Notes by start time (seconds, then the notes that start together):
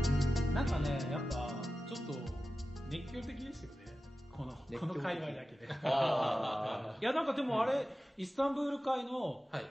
Already playing: F1 C3 F3 G#3 D#4 F4 G#4 F5
0.04 A#3, cabasa
0.21 cabasa
0.36 A#3, cabasa
0.67 F4, kick, udu, cabasa
0.84 A#3, cabasa
1.00 cabasa
1.16 G#4
1.31 C2, cabasa
1.48 A#3, cabasa
1.63 A#3, cabasa
1.95 A#3, cabasa
2.12 cabasa
2.27 F1 F4, kick, udu, cabasa
2.44 A#3, cabasa
2.58 udu, cabasa
2.76 G#4, cabasa
2.91 cabasa
3.08 A#3, cabasa
3.22 A#3, kick, cabasa
3.40 cabasa
3.54 A#1 A#3, kick, cabasa
3.72 cabasa
3.86 C2 F4, cabasa
4.03 F1 A#3, cabasa
4.18 cabasa
4.35 F1 G#4, kick
4.50 kick, cabasa
4.67 A#3, cabasa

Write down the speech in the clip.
うん、なんかね、やっぱ、ちょっと、熱狂的ですよね。この、この界隈だけで。あ いや、なんかでもあれ、イスタンブール会のはい。